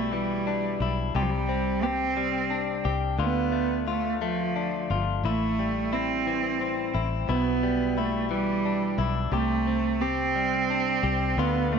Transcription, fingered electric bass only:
0.00 0.76 B1 medium
0.80 1.13 B1 medium
1.15 2.81 C2 medium
2.85 3.17 C2 medium
3.19 4.85 D2 medium
4.90 5.22 G1 medium
5.24 6.90 A1 medium
6.94 7.26 A1 medium
7.29 8.95 B1 medium
8.98 9.31 B1 medium
9.32 10.99 C2 medium
11.03 11.35 C2 medium
11.37 11.79 D2 medium

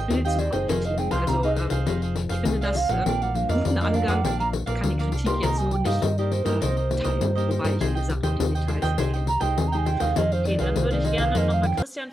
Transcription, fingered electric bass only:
0.10 0.48 D#2 medium
0.53 0.66 F#1 medium
0.69 1.07 F1 medium
1.12 1.25 C2 medium
1.29 1.66 C2 medium
1.71 1.84 C2 medium
1.88 2.25 F1 medium
2.30 2.43 F1 medium
2.46 2.84 C2 medium
2.89 3.03 A1 medium
3.06 3.44 A#1 medium
3.49 3.62 F2 medium
3.65 4.03 F2 medium
4.08 4.21 F2 medium
4.24 4.62 A#1 loud
4.67 4.81 A#1 medium
4.84 5.11 D2 medium
5.13 5.40 C2 medium
5.43 5.81 C2 medium
5.86 5.99 G2 medium
6.03 6.40 G2 medium
6.46 6.59 G2 medium
6.63 7.00 C2 medium
7.05 7.18 C2 medium
7.22 7.59 G2 medium
7.64 7.77 G2 medium
7.81 8.18 C2 medium
8.23 8.36 D#2 medium
8.40 8.77 D#2 medium
8.83 8.96 D#2 medium
8.99 9.36 C2 medium
9.42 9.55 C2 medium
9.58 9.96 D#2 medium
10.01 10.14 D#2 medium
10.18 10.55 F2 loud
10.60 10.73 C2 medium
10.76 11.14 C2 medium
11.18 11.32 C2 medium
11.35 11.73 F2 medium
11.78 11.82 F2 medium

